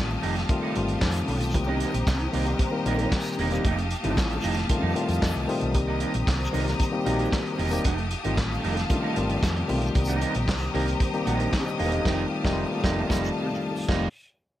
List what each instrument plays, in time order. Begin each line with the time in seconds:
Already playing: fingered electric bass A1, tine electric piano D#3 G3 A3 C4 F4, string section G4 F5 A5 D#6
0.10 muted clean electric guitar stroke
0.22 fingered electric bass F1, clean electric guitar A3 D#4 G4, open hi-hat
0.36 muted clean electric guitar stroke, snare, closed hi-hat
0.49 tine electric piano D#3 G3 A3 C4 F4, muted clean electric guitar stroke, kick, closed hi-hat
0.62 clean electric guitar A3 D#4 A4
0.75 fingered electric bass G1, tine electric piano D#3 G3 A3 C4 F4, muted clean electric guitar stroke, closed hi-hat
0.88 muted clean electric guitar stroke, closed hi-hat
1.01 fingered electric bass F2, tine electric piano D#4 C5, muted clean electric guitar stroke, kick, snare, clap
1.15 muted clean electric guitar stroke
1.28 fingered electric bass B1, tine electric piano C4 A4, open hi-hat
1.41 tine electric piano A3 F4, muted clean electric guitar stroke, closed hi-hat
1.53 fingered electric bass C2, tine electric piano D#3 G3 A#3 C4 G4, string section C5 A#5, muted clean electric guitar stroke, kick, closed hi-hat
1.67 clean electric guitar A#3 D#4 G4
1.80 clean electric guitar A#3 D#4 G4, closed hi-hat
1.93 fingered electric bass A#1, muted clean electric guitar stroke, closed hi-hat
2.07 fingered electric bass C2, kick, snare, clap
2.20 muted clean electric guitar stroke, closed hi-hat
2.32 fingered electric bass C2, tine electric piano D#3 G3 A#3 C4 G4, clean electric guitar A#3 D#4 G4, open hi-hat
2.47 muted clean electric guitar stroke, closed hi-hat
2.59 muted clean electric guitar stroke, kick, closed hi-hat
2.71 tine electric piano D#3 G3 A#3 C4 A#4, muted clean electric guitar stroke
2.85 fingered electric bass A#1, tine electric piano D#3 G3 A#3 C4 G4, clean electric guitar A#3 D#4 G4, closed hi-hat
2.99 clean electric guitar A#3 D#4 G4, closed hi-hat
3.12 kick, snare, clap
3.26 muted clean electric guitar stroke
3.39 fingered electric bass E1, clean electric guitar A#3 D#4 G4, open hi-hat
3.51 tine electric piano D#3 G3 A#3 C4 G4, clean electric guitar A#3 D#4 G4, closed hi-hat
3.64 fingered electric bass F1, clean electric guitar A3 D#4 G4, string section F5 A5 D#6, kick, closed hi-hat
3.78 muted clean electric guitar stroke, closed hi-hat
3.91 muted clean electric guitar stroke, closed hi-hat
4.03 fingered electric bass G1, tine electric piano D#3 G3 A3 C4 E4, clean electric guitar A3 D#4 G4, closed hi-hat
4.11 tine electric piano F4
4.17 fingered electric bass A1, kick, snare, clap
4.30 muted clean electric guitar stroke, closed hi-hat
4.43 fingered electric bass F1, clean electric guitar A3 D#4 G4, open hi-hat
4.56 muted clean electric guitar stroke, snare, closed hi-hat
4.69 tine electric piano D#3 G3 A3 C4 F4, muted clean electric guitar stroke, kick, closed hi-hat
4.82 fingered electric bass F2, clean electric guitar A3 D#4 A4
4.95 tine electric piano D#3 G3 A3 C4 F4 F5, muted clean electric guitar stroke, closed hi-hat
5.08 fingered electric bass F2, muted clean electric guitar stroke, closed hi-hat
5.22 fingered electric bass F2, tine electric piano D#5, muted clean electric guitar stroke, kick, snare, clap
5.35 fingered electric bass C2, muted clean electric guitar stroke, closed hi-hat
5.47 tine electric piano D#3 G3 A3 C4 F4 C5, open hi-hat
5.61 fingered electric bass B1, muted clean electric guitar stroke, closed hi-hat
5.73 fingered electric bass C2, tine electric piano D#3 G3 A#3 C4 G4, string section G4 C5 A#5, muted clean electric guitar stroke, kick, closed hi-hat
5.87 clean electric guitar A#3 D#4 G4
6.00 clean electric guitar A#3 D#4 G4, closed hi-hat
6.14 fingered electric bass A#1, muted clean electric guitar stroke, closed hi-hat
6.27 fingered electric bass C2, kick, snare, clap
6.40 muted clean electric guitar stroke, closed hi-hat
6.52 fingered electric bass C2, tine electric piano D#3 G3 A#3 C4 G4, clean electric guitar A#3 D#4 G4, open hi-hat
6.66 muted clean electric guitar stroke, snare, closed hi-hat
6.79 muted clean electric guitar stroke, kick, closed hi-hat
6.92 tine electric piano D#3 G3 A#3 C4 G4, muted clean electric guitar stroke
7.05 fingered electric bass A#1, tine electric piano D#3 G3 A#3 C4 F#4, clean electric guitar A#3 D#4 G4, closed hi-hat
7.13 tine electric piano G4
7.19 clean electric guitar A#3 D#4 G4, closed hi-hat
7.32 muted clean electric guitar stroke, kick, snare, clap
7.45 muted clean electric guitar stroke, closed hi-hat
7.58 fingered electric bass E1, clean electric guitar A#3 D#4 G4, open hi-hat
7.71 tine electric piano D#3 G3 A#3 C4 G4, clean electric guitar A#3 D#4 G4, closed hi-hat
7.84 fingered electric bass F1, clean electric guitar A3 D#4 G4, string section F5 A5, kick, closed hi-hat
7.98 muted clean electric guitar stroke, closed hi-hat
8.11 muted clean electric guitar stroke, closed hi-hat
8.24 fingered electric bass G1, tine electric piano D#3 G3 A3 C4 F4, clean electric guitar A3 D#4 G4, closed hi-hat
8.37 fingered electric bass A1, kick, snare, clap
8.50 muted clean electric guitar stroke
8.63 fingered electric bass F1, clean electric guitar A3 D#4 G4, open hi-hat
8.76 muted clean electric guitar stroke, snare, closed hi-hat
8.89 tine electric piano D#3 G3 A3 C4 F4, muted clean electric guitar stroke, kick, closed hi-hat
9.03 clean electric guitar A3 D#4 A4
9.16 fingered electric bass G1, tine electric piano D#3 G3 A3 C4 F4, muted clean electric guitar stroke, closed hi-hat
9.29 muted clean electric guitar stroke, closed hi-hat
9.43 fingered electric bass F2, muted clean electric guitar stroke, kick, snare, clap
9.55 muted clean electric guitar stroke, closed hi-hat
9.68 fingered electric bass B1, tine electric piano D#3 G3 A3 C4 F4, open hi-hat
9.82 muted clean electric guitar stroke, closed hi-hat
9.95 fingered electric bass C2, tine electric piano D#3 G3 A#3 C4 G4, string section C5 A#5 D#6, muted clean electric guitar stroke, kick, closed hi-hat
10.08 clean electric guitar A#3 D#4 G4, closed hi-hat
10.21 clean electric guitar A#3 D#4 G4, closed hi-hat
10.34 fingered electric bass A#1, muted clean electric guitar stroke, closed hi-hat
10.48 fingered electric bass C2, kick, snare, clap
10.61 muted clean electric guitar stroke
10.74 fingered electric bass C2, tine electric piano D#3 G3 A#3 C4 G4, clean electric guitar A#3 D#4 G4, open hi-hat
10.87 muted clean electric guitar stroke, closed hi-hat
11.00 muted clean electric guitar stroke, kick, closed hi-hat
11.13 tine electric piano D#3 G3 A#3 C4 G4, muted clean electric guitar stroke, closed hi-hat
11.26 fingered electric bass A#1, clean electric guitar A#3 D#4 G4, closed hi-hat
11.39 clean electric guitar A#3 D#4 G4, tine electric piano D4 A#4, closed hi-hat
11.52 tine electric piano D#4 C5, muted clean electric guitar stroke, kick, snare, clap
11.66 tine electric piano G4 D#5, muted clean electric guitar stroke
11.78 fingered electric bass E1, clean electric guitar A#3 D#4 G4, tine electric piano A4 F5, open hi-hat
11.92 clean electric guitar A#3 D#4 G4, tine electric piano G4 D#5, closed hi-hat
12.05 fingered electric bass F1, tine electric piano D#3 G3 A3 C4 D#4, clean electric guitar A3 D#4 G4, string section F5 A5, kick, snare, crash
12.13 tine electric piano F4
12.44 fingered electric bass F1, tine electric piano D#3 G3 A3 C4 D#4, clean electric guitar A3 D#4 G4, kick, snare
12.52 tine electric piano F4
12.83 fingered electric bass F1, tine electric piano D#3 G3 A3 C4 F4, clean electric guitar A3 D#4 G4, kick, snare
13.09 fingered electric bass F1, tine electric piano D#3 G3 A3 C4 F4, clean electric guitar A3 D#4 A4, kick, snare
13.88 fingered electric bass F1, tine electric piano D#3 G3 A3 C4 F4 F5, clean electric guitar A3 D#4 A4, kick, snare, crash